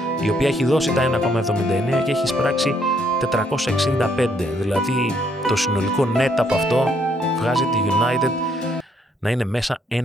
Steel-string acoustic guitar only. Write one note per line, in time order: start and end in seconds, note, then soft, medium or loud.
0.00 0.17 E3 soft
0.00 0.18 G3 soft
0.00 0.18 B3 soft
0.00 0.18 E4 soft
0.18 0.51 E3 medium
0.18 0.51 G3 medium
0.18 0.51 B3 medium
0.18 0.49 E4 medium
0.51 0.87 E3 soft
0.51 0.87 G3 soft
0.51 0.87 B3 soft
0.51 0.87 E4 soft
0.87 1.23 F2 medium
0.87 1.23 C3 medium
0.87 1.22 F3 medium
0.87 1.22 A3 medium
0.87 1.21 C4 medium
0.87 1.20 F4 medium
1.22 1.54 F3 soft
1.22 1.56 A3 soft
1.22 1.56 C4 soft
1.22 1.57 F4 soft
1.56 1.92 F3 medium
1.56 1.92 A3 medium
1.56 1.91 C4 medium
1.56 1.90 F4 medium
1.91 2.26 F3 soft
1.91 2.26 A3 soft
1.91 2.27 C4 soft
1.91 2.27 F4 soft
2.27 2.63 F2 medium
2.27 2.63 C3 medium
2.27 2.63 F3 medium
2.27 2.62 A3 medium
2.27 2.62 C4 medium
2.27 2.60 F4 medium
2.62 2.96 F3 soft
2.62 2.97 A3 soft
2.62 2.97 C4 soft
2.62 2.98 F4 soft
2.98 3.33 F3 medium
2.98 3.32 A3 medium
2.98 3.32 C4 medium
2.98 3.31 F4 medium
3.32 3.68 F3 soft
3.32 3.68 A3 soft
3.32 3.68 C4 soft
3.32 3.68 F4 soft
3.67 4.03 G2 medium
3.67 4.04 D3 medium
3.67 4.04 G3 medium
3.67 4.02 B3 medium
3.67 4.02 D4 medium
3.67 4.01 G4 medium
4.02 4.38 G3 soft
4.02 4.39 B3 soft
4.02 4.38 D4 soft
4.02 4.38 G4 medium
4.39 4.74 G3 soft
4.39 4.74 B3 medium
4.39 4.73 D4 medium
4.39 4.73 G4 medium
4.74 5.09 G3 soft
4.74 5.08 B3 soft
4.74 5.08 D4 soft
4.74 5.09 G4 soft
5.09 5.44 G2 medium
5.09 5.44 D3 medium
5.09 5.44 G3 medium
5.09 5.44 B3 medium
5.09 5.44 D4 medium
5.09 5.44 G4 medium
5.45 5.78 G3 soft
5.45 5.79 B3 soft
5.45 5.79 D4 soft
5.45 5.80 G4 soft
5.80 6.15 G3 medium
5.80 6.15 B3 medium
5.80 6.15 D4 medium
5.80 6.14 G4 medium
6.15 6.51 G3 soft
6.15 6.51 B3 soft
6.15 6.50 D4 soft
6.15 6.50 G4 soft
6.51 6.85 A2 medium
6.51 6.86 E3 medium
6.51 6.86 B3 medium
6.51 6.86 C4 medium
6.51 6.85 E4 medium
6.86 7.21 B3 soft
6.86 7.21 C4 soft
6.86 7.21 E4 soft
7.22 7.56 E3 medium
7.22 7.56 B3 medium
7.22 7.56 C4 medium
7.22 7.55 E4 medium
7.56 7.91 B3 soft
7.56 7.90 C4 soft
7.56 7.90 E4 soft
7.90 8.25 A2 medium
7.90 8.25 E3 medium
7.90 8.25 B3 medium
7.90 8.26 C4 medium
7.90 8.24 E4 medium
8.25 8.60 B3 soft
8.25 8.60 C4 soft
8.25 8.60 E4 soft
8.61 8.80 E3 medium
8.61 8.80 B3 medium
8.61 8.80 C4 medium
8.61 8.80 E4 medium